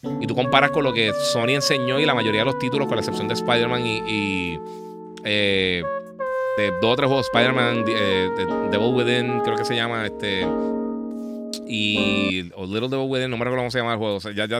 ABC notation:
X:1
M:4/4
L:1/16
Q:"Swing 16ths" 1/4=78
K:Fphr
V:1 name="Flugelhorn"
z2 ^c2 =B =d3 c2 B4 =A2- | =A12- A2 d2 | [K:Bbdor] c4 c4 d2 B4 A2 | A3 z B6 z4 =d2 |]
V:2 name="FM electric piano"
[^C,=D,=B,^C=A]2 z8 [D,B,C=B]2 z2 [=A,EF^F]2 | [F,=A,EG]2 z12 z2 | [K:Bbdor] z6 [B,DEAB]6 [B,DEAe]2 z2 | z6 [B,DEAe]6 z2 [=A,C=DGc]2 |]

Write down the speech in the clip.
y tú comparas con lo que Sony enseñó y la mayoría de los títulos, con la excepción de Spider-Man y, eh, de dos o tres juegos, Spider-Man, eh, Devil Within, creo que se llama, este, y, o Little Devil Within, no me recuerdo cómo se llama el juego, ya, ya